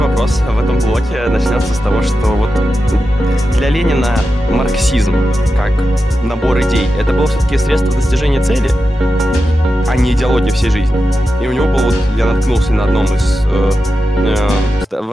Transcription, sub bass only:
0, 0, Header, 1, 2, 480
1, 0, Start_track
1, 0, Tempo, 645161
1, 1661, Time_signature, 4, 2, 24, 8
1, 11045, End_track
2, 0, Start_track
2, 0, Title_t, "Sub bass"
2, 0, Program_c, 0, 38
2, 0, Note_on_c, 0, 32, 99
2, 683, Note_off_c, 0, 32, 0
2, 942, Note_on_c, 0, 32, 96
2, 1643, Note_off_c, 0, 32, 0
2, 1661, Note_on_c, 0, 32, 96
2, 2603, Note_off_c, 0, 32, 0
2, 2619, Note_on_c, 0, 32, 79
2, 2997, Note_off_c, 0, 32, 0
2, 3001, Note_on_c, 0, 32, 89
2, 3321, Note_off_c, 0, 32, 0
2, 3340, Note_on_c, 0, 27, 97
2, 3557, Note_off_c, 0, 27, 0
2, 3579, Note_on_c, 0, 32, 99
2, 4521, Note_off_c, 0, 32, 0
2, 4780, Note_on_c, 0, 32, 94
2, 5482, Note_off_c, 0, 32, 0
2, 5502, Note_on_c, 0, 32, 98
2, 6443, Note_off_c, 0, 32, 0
2, 6461, Note_on_c, 0, 32, 85
2, 6923, Note_off_c, 0, 32, 0
2, 6942, Note_on_c, 0, 39, 89
2, 7179, Note_on_c, 0, 32, 95
2, 7191, Note_off_c, 0, 39, 0
2, 7397, Note_off_c, 0, 32, 0
2, 7421, Note_on_c, 0, 32, 100
2, 8362, Note_off_c, 0, 32, 0
2, 8620, Note_on_c, 0, 32, 98
2, 9322, Note_off_c, 0, 32, 0
2, 9341, Note_on_c, 0, 32, 99
2, 10283, Note_off_c, 0, 32, 0
2, 10301, Note_on_c, 0, 32, 80
2, 10678, Note_off_c, 0, 32, 0
2, 10683, Note_on_c, 0, 32, 90
2, 11002, Note_off_c, 0, 32, 0
2, 11045, End_track
0, 0, End_of_file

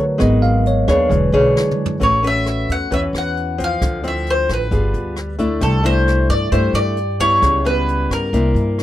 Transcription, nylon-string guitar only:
0, 0, Header, 1, 2, 480
1, 0, Start_track
1, 0, Tempo, 451467
1, 212, Time_signature, 4, 2, 24, 8
1, 9381, End_track
2, 0, Start_track
2, 0, Title_t, "Nylon-string guitar"
2, 0, Program_c, 0, 24
2, 0, Note_on_c, 0, 54, 56
2, 183, Note_off_c, 0, 54, 0
2, 192, Note_on_c, 0, 63, 54
2, 193, Note_on_c, 0, 56, 58
2, 198, Note_on_c, 0, 71, 55
2, 206, Note_on_c, 0, 66, 55
2, 677, Note_off_c, 0, 63, 0
2, 681, Note_off_c, 0, 71, 0
2, 685, Note_off_c, 0, 66, 0
2, 935, Note_on_c, 0, 62, 75
2, 941, Note_on_c, 0, 68, 70
2, 943, Note_on_c, 0, 73, 84
2, 1137, Note_off_c, 0, 56, 0
2, 1162, Note_on_c, 0, 52, 49
2, 1375, Note_off_c, 0, 62, 0
2, 1375, Note_off_c, 0, 68, 0
2, 1378, Note_off_c, 0, 73, 0
2, 1418, Note_on_c, 0, 62, 72
2, 1420, Note_on_c, 0, 68, 84
2, 1425, Note_on_c, 0, 73, 84
2, 2095, Note_off_c, 0, 62, 0
2, 2095, Note_off_c, 0, 68, 0
2, 2099, Note_off_c, 0, 73, 0
2, 2102, Note_off_c, 0, 52, 0
2, 2122, Note_on_c, 0, 61, 49
2, 2125, Note_on_c, 0, 57, 47
2, 2130, Note_on_c, 0, 66, 50
2, 2137, Note_on_c, 0, 71, 54
2, 2327, Note_off_c, 0, 61, 0
2, 2330, Note_off_c, 0, 66, 0
2, 2335, Note_off_c, 0, 71, 0
2, 2366, Note_on_c, 0, 61, 55
2, 2374, Note_on_c, 0, 66, 58
2, 2381, Note_on_c, 0, 71, 58
2, 3049, Note_off_c, 0, 61, 0
2, 3054, Note_off_c, 0, 66, 0
2, 3055, Note_off_c, 0, 71, 0
2, 3064, Note_off_c, 0, 57, 0
2, 3090, Note_on_c, 0, 52, 45
2, 3094, Note_on_c, 0, 61, 50
2, 3102, Note_on_c, 0, 66, 46
2, 3103, Note_on_c, 0, 71, 57
2, 3773, Note_off_c, 0, 61, 0
2, 3774, Note_off_c, 0, 66, 0
2, 3778, Note_off_c, 0, 71, 0
2, 3810, Note_on_c, 0, 53, 66
2, 3816, Note_on_c, 0, 60, 53
2, 4027, Note_off_c, 0, 52, 0
2, 4060, Note_on_c, 0, 50, 46
2, 4252, Note_off_c, 0, 53, 0
2, 4253, Note_off_c, 0, 60, 0
2, 4291, Note_on_c, 0, 53, 61
2, 4294, Note_on_c, 0, 60, 64
2, 4302, Note_on_c, 0, 64, 55
2, 4972, Note_off_c, 0, 53, 0
2, 4975, Note_off_c, 0, 60, 0
2, 4976, Note_off_c, 0, 64, 0
2, 4991, Note_off_c, 0, 50, 0
2, 5007, Note_on_c, 0, 59, 47
2, 5010, Note_on_c, 0, 55, 50
2, 5016, Note_on_c, 0, 65, 48
2, 5019, Note_on_c, 0, 68, 47
2, 5486, Note_off_c, 0, 59, 0
2, 5491, Note_off_c, 0, 65, 0
2, 5491, Note_off_c, 0, 68, 0
2, 5722, Note_off_c, 0, 55, 0
2, 5726, Note_on_c, 0, 57, 58
2, 5729, Note_on_c, 0, 62, 56
2, 5737, Note_on_c, 0, 64, 73
2, 5960, Note_on_c, 0, 48, 52
2, 6170, Note_off_c, 0, 57, 0
2, 6172, Note_off_c, 0, 62, 0
2, 6173, Note_off_c, 0, 64, 0
2, 6202, Note_on_c, 0, 57, 64
2, 6207, Note_on_c, 0, 62, 59
2, 6216, Note_on_c, 0, 64, 64
2, 6888, Note_off_c, 0, 57, 0
2, 6890, Note_off_c, 0, 62, 0
2, 6895, Note_off_c, 0, 64, 0
2, 6901, Note_off_c, 0, 48, 0
2, 6935, Note_on_c, 0, 55, 57
2, 6936, Note_on_c, 0, 57, 58
2, 6944, Note_on_c, 0, 62, 51
2, 6946, Note_on_c, 0, 64, 54
2, 7408, Note_off_c, 0, 57, 0
2, 7413, Note_off_c, 0, 64, 0
2, 7415, Note_off_c, 0, 62, 0
2, 7642, Note_off_c, 0, 55, 0
2, 7655, Note_on_c, 0, 55, 57
2, 7660, Note_on_c, 0, 59, 65
2, 7669, Note_on_c, 0, 64, 73
2, 7894, Note_on_c, 0, 49, 52
2, 8094, Note_off_c, 0, 55, 0
2, 8097, Note_off_c, 0, 59, 0
2, 8099, Note_off_c, 0, 64, 0
2, 8128, Note_on_c, 0, 55, 54
2, 8136, Note_on_c, 0, 59, 66
2, 8139, Note_on_c, 0, 64, 68
2, 8810, Note_off_c, 0, 55, 0
2, 8814, Note_off_c, 0, 64, 0
2, 8815, Note_off_c, 0, 59, 0
2, 8827, Note_off_c, 0, 49, 0
2, 8861, Note_on_c, 0, 48, 53
2, 8861, Note_on_c, 0, 58, 50
2, 8867, Note_on_c, 0, 62, 49
2, 8867, Note_on_c, 0, 64, 54
2, 9381, Note_off_c, 0, 48, 0
2, 9381, Note_off_c, 0, 58, 0
2, 9381, Note_off_c, 0, 62, 0
2, 9381, Note_off_c, 0, 64, 0
2, 9381, End_track
0, 0, End_of_file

